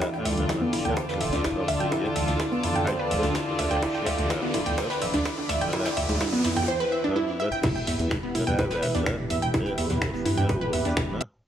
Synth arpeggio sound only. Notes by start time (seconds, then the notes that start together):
0.02 E4
0.14 G5
0.25 E5
0.49 E4
0.61 B3
0.73 E4
0.85 G5
0.97 C5
1.09 B4
1.21 E5
1.33 D4
1.44 E4
1.68 E5
1.80 G5
1.92 E4
2.04 G5
2.16 E5
2.40 E4
2.52 B3
2.64 E4
2.76 G5
2.87 C5
2.99 B4
3.11 E5
3.23 D4
3.35 E4
3.59 E5
3.71 G5
3.83 E4
3.95 G5
4.06 E5
4.30 E4
4.42 B3
4.54 E4
4.66 G5
4.78 C5
4.90 B4
5.02 E5
5.14 D4
5.25 E4
5.49 E5
5.61 G5
5.73 E4
5.85 G5
5.97 E5
6.21 E4
6.33 B3
6.44 E4
6.56 G5
6.68 C5
6.80 B4
6.92 E5
7.04 D4
7.16 E4
7.40 E5
7.52 G5
7.64 E4
7.76 G5
7.87 E5
8.11 E4
8.23 B3
8.35 E4
8.47 G5
8.59 B4
8.71 B4
8.83 E5
8.95 D4
9.06 E4
9.30 E5
9.42 G5
9.54 E4
9.66 G5
9.78 E5
10.02 E4
10.14 B3
10.25 E4
10.37 G5
10.49 B4
10.61 B4
10.73 E5
10.85 D4
10.97 E4